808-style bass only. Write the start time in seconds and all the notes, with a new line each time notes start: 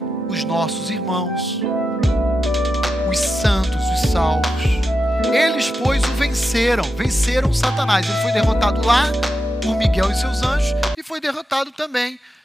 2.03 B1
3.45 B1
4.04 D2
4.65 B1
5.85 A1
7.05 A1
7.45 A2
8.43 B1
9.84 B1
10.44 A1